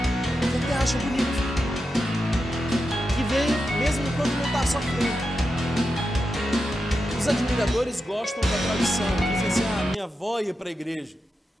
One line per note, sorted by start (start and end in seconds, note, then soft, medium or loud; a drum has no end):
0.00 0.21 B1 loud
0.00 0.23 B2 medium
0.00 0.24 F#3 medium
0.00 0.21 B3 medium
0.00 0.24 B3 loud
0.00 0.21 F#4 medium
0.00 0.21 B4 medium
0.00 0.25 F#5 loud
0.00 ride medium
0.04 kick loud
0.04 tambourine soft
0.23 0.60 E1 medium
0.23 0.62 E2 medium
0.23 0.61 B2 medium
0.23 0.63 E3 medium
0.23 0.61 B3 medium
0.23 0.61 E4 medium
0.23 0.42 A#4 medium
0.23 0.61 B4 medium
0.23 ride medium
0.23 tambourine medium
0.42 0.62 B4 medium
0.42 snare loud
0.42 ride loud
0.42 tambourine medium
0.53 tambourine medium
0.62 0.98 B1 medium
0.62 1.00 B2 medium
0.62 1.01 F#3 loud
0.62 0.98 B3 medium
0.62 1.01 B3 loud
0.62 0.99 F#4 medium
0.62 0.99 B4 medium
0.62 1.39 C#5 medium
0.62 ride medium
0.73 tambourine soft
0.80 kick loud
0.80 ride medium
0.80 tambourine soft
0.93 tambourine soft
0.99 1.19 F#1 medium
0.99 1.16 F#2 medium
0.99 1.16 C#3 medium
0.99 1.17 C#4 medium
0.99 1.18 F#4 medium
0.99 1.18 A#4 medium
0.99 ride medium
1.18 1.55 C#2 medium
1.18 1.57 C#3 medium
1.18 1.57 G#3 medium
1.18 1.55 C#4 medium
1.18 1.58 C#4 loud
1.18 1.55 G#4 medium
1.18 1.55 C#5 medium
1.18 snare loud
1.18 ride loud
1.18 tambourine medium
1.38 kick medium
1.38 ride medium
1.38 tambourine medium
1.49 tambourine soft
1.57 1.75 F#1 medium
1.57 1.76 F#2 medium
1.57 1.77 C#3 medium
1.57 1.77 F#3 loud
1.57 1.93 F#4 medium
1.57 1.93 A#4 medium
1.57 1.94 C#5 loud
1.57 kick loud
1.57 ride medium
1.76 1.95 F#1 medium
1.76 1.93 F#2 medium
1.76 1.93 C#3 medium
1.76 ride medium
1.76 tambourine medium
1.94 2.31 A1 medium
1.94 2.34 A2 medium
1.94 2.34 E3 loud
1.94 2.35 A3 loud
1.94 2.32 E4 medium
1.94 2.32 A4 medium
1.94 2.32 E5 medium
1.94 snare loud
1.94 ride medium
1.94 tambourine medium
2.05 tambourine medium
2.14 ride medium
2.24 tambourine soft
2.33 2.87 E1 medium
2.33 2.89 E2 medium
2.33 2.91 B2 loud
2.33 2.91 E3 loud
2.33 2.69 E4 medium
2.33 2.69 B4 medium
2.33 2.70 E5 loud
2.33 kick loud
2.33 ride medium
2.52 ride medium
2.52 tambourine medium
2.60 tambourine soft
2.69 2.90 E4 medium
2.69 2.90 B4 medium
2.69 2.91 E5 medium
2.69 snare loud
2.69 ride medium
2.69 tambourine medium
2.88 3.26 G#1 medium
2.88 3.28 G#2 medium
2.88 3.29 D#3 loud
2.88 3.29 G#3 medium
2.88 3.27 D#4 medium
2.88 3.26 G#4 medium
2.88 3.26 D#5 medium
2.88 3.27 G#5 loud
2.88 ride medium
2.88 tambourine medium
3.09 kick loud
3.09 ride medium
3.09 tambourine soft
3.28 3.65 C#2 loud
3.28 3.67 C#3 medium
3.28 3.67 G#3 medium
3.28 3.65 C#4 medium
3.28 3.68 C#4 loud
3.28 3.65 G#4 medium
3.28 3.65 C#5 medium
3.28 ride medium
3.28 tambourine medium
3.32 3.48 C#5 medium
3.38 tambourine soft
3.47 snare loud
3.47 ride medium
3.47 tambourine medium
3.52 3.68 D#5 medium
3.57 tambourine medium
3.66 4.03 G#1 medium
3.66 4.05 G#2 medium
3.66 4.06 D#3 medium
3.66 4.06 G#3 medium
3.66 4.03 D#4 medium
3.66 4.04 G#4 medium
3.66 4.03 D#5 medium
3.66 3.86 F#5 medium
3.66 ride medium
3.76 tambourine soft
3.86 kick loud
3.86 ride loud
3.86 tambourine soft
4.05 4.23 E1 medium
4.05 4.21 E2 medium
4.05 4.21 B2 medium
4.05 4.23 E4 loud
4.05 4.22 B4 medium
4.05 4.24 E5 loud
4.05 ride medium
4.05 tambourine medium
4.15 tambourine soft
4.23 4.60 B1 loud
4.23 4.62 B2 medium
4.23 4.63 F#3 medium
4.23 4.60 F#4 medium
4.23 4.60 B4 medium
4.23 4.61 F#5 medium
4.23 snare loud
4.23 ride medium
4.23 tambourine medium
4.27 4.63 B3 loud
4.44 4.80 B5 loud
4.44 ride medium
4.44 tambourine medium
4.61 4.80 E1 loud
4.61 4.81 E2 medium
4.61 4.82 B2 loud
4.61 4.98 E4 medium
4.61 4.98 B4 medium
4.61 4.99 E5 medium
4.61 kick loud
4.61 ride medium
4.61 tambourine soft
4.65 4.82 E3 medium
4.82 4.99 E1 medium
4.82 4.98 E2 medium
4.82 4.98 B2 medium
4.82 ride medium
4.82 tambourine medium
4.87 5.02 E5 medium
4.92 tambourine soft
4.98 5.36 F#1 medium
4.98 5.35 F#4 medium
4.98 5.36 C#5 medium
4.98 5.36 F#5 medium
4.98 snare loud
4.98 ride medium
4.98 tambourine medium
5.02 5.39 F#2 medium
5.02 5.40 C#3 medium
5.02 5.40 F#3 loud
5.02 5.22 F#5 medium
5.10 tambourine medium
5.19 5.40 G#5 medium
5.19 ride medium
5.30 tambourine soft
5.38 5.92 E1 loud
5.38 5.96 E2 medium
5.38 5.96 B2 loud
5.38 5.97 E3 loud
5.38 5.74 E4 medium
5.38 5.74 B4 medium
5.38 5.75 E5 medium
5.38 kick loud
5.38 ride medium
5.38 tambourine soft
5.57 ride medium
5.57 tambourine medium
5.76 5.95 E4 medium
5.76 5.96 B4 medium
5.76 5.96 E5 loud
5.76 snare loud
5.76 ride medium
5.76 tambourine medium
5.96 6.32 G#1 loud
5.96 6.34 G#2 medium
5.96 6.34 D#3 medium
5.96 6.34 G#3 loud
5.96 6.32 D#4 medium
5.96 6.32 G#4 medium
5.96 6.33 D#5 medium
5.96 6.36 G#5 loud
5.96 ride medium
5.96 tambourine medium
6.15 kick loud
6.15 ride medium
6.34 6.69 C#2 medium
6.34 6.72 C#3 medium
6.34 6.72 G#3 medium
6.34 6.70 C#4 medium
6.34 6.73 C#4 loud
6.34 6.69 G#4 medium
6.34 6.55 A#4 medium
6.34 6.70 C#5 medium
6.34 ride medium
6.34 tambourine medium
6.42 tambourine soft
6.53 8.02 G#4 medium
6.53 snare loud
6.53 ride medium
6.53 tambourine medium
6.62 tambourine medium
6.70 7.08 G#1 medium
6.70 7.10 G#2 medium
6.70 7.10 D#3 medium
6.70 7.07 D#4 medium
6.70 7.07 G#4 medium
6.70 7.07 D#5 medium
6.70 ride medium
6.75 7.11 G#3 loud
6.81 tambourine soft
6.91 kick loud
6.91 ride loud
6.91 tambourine soft
7.00 tambourine soft
7.08 7.28 E1 medium
7.08 7.26 E2 medium
7.08 7.26 B2 medium
7.08 7.45 B3 medium
7.08 7.45 E4 medium
7.08 7.46 B4 loud
7.08 ride medium
7.08 tambourine medium
7.29 7.47 B1 medium
7.29 7.47 B2 medium
7.29 7.48 F#3 medium
7.29 7.49 B3 medium
7.29 snare loud
7.29 ride medium
7.29 tambourine medium
7.47 7.66 B1 loud
7.47 7.66 B2 medium
7.47 7.67 F#3 medium
7.47 7.66 B3 medium
7.47 7.67 B3 loud
7.47 7.65 F#4 medium
7.47 7.66 B4 loud
7.47 kick medium
7.47 ride medium
7.47 tambourine medium
7.67 kick loud
7.67 crash medium
8.24 8.77 C#5 medium
8.42 8.58 F#1 loud
8.42 9.56 F#2 medium
8.42 9.03 C#3 loud
8.42 8.78 C#4 loud
8.42 8.78 F#4 medium
8.42 8.79 A#4 loud
8.42 kick loud
8.42 crash loud
8.42 crash medium
8.46 9.00 F#3 loud
8.61 8.78 F#1 medium
8.61 tambourine medium
8.72 tambourine soft
8.80 9.12 F#1 loud
8.80 9.15 C#4 medium
8.80 9.16 F#4 medium
8.80 9.15 A#4 medium
8.80 9.21 G#5 loud
8.80 snare loud
8.80 tambourine loud
8.80 crash medium
9.00 9.36 F#3 medium
9.00 tambourine medium
9.04 9.41 C#3 medium
9.09 kick medium
9.16 9.34 F#1 loud
9.16 9.35 C#4 medium
9.16 9.35 F#4 medium
9.16 9.35 A#4 medium
9.16 kick loud
9.16 crash medium
9.20 9.39 F#5 loud
9.20 tambourine soft
9.36 9.52 A#1 medium
9.36 9.60 F#3 medium
9.36 9.53 C#4 medium
9.36 9.55 F#4 medium
9.36 9.54 A#4 medium
9.36 9.73 C#5 loud
9.36 tambourine medium
9.42 9.57 C#3 medium
9.54 9.71 F#1 medium
9.54 9.93 F#2 medium
9.54 9.79 C#3 loud
9.54 9.91 C#4 medium
9.54 9.91 F#4 medium
9.54 9.91 A#4 medium
9.54 snare loud
9.54 tambourine medium
9.54 crash medium
9.61 9.74 F#3 loud
9.66 tambourine medium
9.74 9.90 C#2 medium
9.74 9.95 F#3 medium
9.74 9.95 D#5 loud
9.80 9.95 C#3 medium
9.86 tambourine soft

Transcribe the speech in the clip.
que até acha bonito. Que vem mesmo quando não está sofrendo. Os admiradores gostam da tradição, dizem assim: ah, minha avó ia para a igreja.